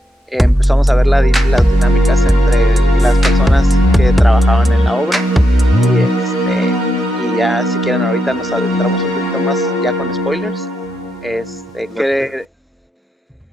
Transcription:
0.40 808-style bass F#1, ambient pad F#3 C#4 F4 A#4, kick, closed hi-hat
0.63 closed hi-hat
0.87 closed hi-hat
1.34 clap, closed hi-hat
1.58 808-style bass F#1, kick
1.81 closed hi-hat
2.05 closed hi-hat
2.29 808-style bass F#1, closed hi-hat
2.52 closed hi-hat
2.76 closed hi-hat
3.00 open hi-hat
3.23 clap, closed hi-hat
3.47 808-style bass F#1, kick
3.71 closed hi-hat
3.82 808-style bass C#2
3.94 808-style bass F#1, kick, closed hi-hat
4.18 808-style bass B1, ambient pad B3 D#4 A#4, kick, closed hi-hat
4.41 closed hi-hat
4.53 808-style bass C#2
4.65 closed hi-hat
5.12 clap, closed hi-hat
5.36 808-style bass B1, kick
5.59 closed hi-hat
5.71 808-style bass B2
5.83 closed hi-hat
7.96 ambient pad F#3 C#4 F4 A#4

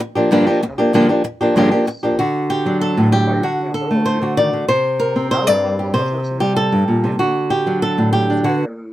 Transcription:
0.00 muted nylon-string guitar stroke
0.15 nylon-string guitar F3 A#3 D4 G4
0.31 nylon-string guitar G2 D3 F3 A#3 D4 G4
0.47 nylon-string guitar F3 A#3 D4 G4
0.63 muted nylon-string guitar stroke
0.78 nylon-string guitar F3 A#3 D4 G4
0.93 nylon-string guitar G2 D3 F3 A#3 D4 G4
1.09 nylon-string guitar F3 A#3 D4 G4
1.24 muted nylon-string guitar stroke
1.41 nylon-string guitar F3 A#3 D4 G4
1.56 nylon-string guitar G2 D3 F3 A#3 D4 G4
1.71 nylon-string guitar F3 A#3 D4 G4
1.87 muted nylon-string guitar stroke
2.03 nylon-string guitar F3 A#3 D4 G4
2.19 nylon-string guitar D3 F#4
2.50 nylon-string guitar G4
2.66 nylon-string guitar F#3 D4
2.81 nylon-string guitar A4
2.97 nylon-string guitar A2 D4
3.12 nylon-string guitar G4
3.43 nylon-string guitar D3 F#4
3.74 nylon-string guitar A4
3.91 nylon-string guitar A3
4.06 nylon-string guitar C5
4.22 nylon-string guitar D3 F#4
4.37 nylon-string guitar D#3 D5
4.53 nylon-string guitar D3
4.68 nylon-string guitar C3 C5
5.00 nylon-string guitar A#4
5.16 nylon-string guitar C4
5.31 nylon-string guitar C5
5.47 nylon-string guitar G2 D5
5.79 nylon-string guitar G4
5.94 nylon-string guitar C3 C5
6.40 nylon-string guitar G3 G4
6.56 nylon-string guitar A4
6.72 nylon-string guitar G2
6.88 nylon-string guitar A#2
7.04 nylon-string guitar C3
7.19 nylon-string guitar D3 F#4
7.50 nylon-string guitar G4
7.66 nylon-string guitar F#3 D4
7.82 nylon-string guitar A4
7.98 nylon-string guitar A2 D4
8.13 nylon-string guitar G4
8.30 nylon-string guitar D4
8.44 nylon-string guitar D3 F#4

